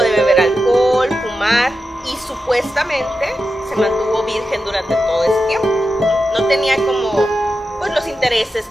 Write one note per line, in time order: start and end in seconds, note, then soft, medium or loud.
0.00 0.17 G4 medium
0.00 0.56 E5 loud
0.17 0.36 C5 medium
0.38 0.55 G4 medium
0.56 0.73 G4 medium
0.74 0.92 G4 medium
0.93 1.12 G4 medium
1.11 2.62 E4 loud
1.51 2.18 A3 medium
2.64 3.31 C#4 medium
3.00 3.78 E5 soft
3.39 3.75 G4 soft
3.76 4.43 A3 medium
3.76 5.62 G4 soft
3.76 4.13 A4 soft
3.76 4.90 E5 medium
4.14 5.26 A4 soft
4.89 5.56 C#4 medium
4.89 6.01 E5 loud
5.27 6.01 A4 medium
5.63 6.00 G4 loud
6.00 6.67 E3 medium
6.00 7.13 E5 medium
6.38 6.75 G4 medium
6.78 7.12 G4 medium
7.12 7.80 E4 medium
7.17 8.27 G#4 medium
7.88 8.24 E4 soft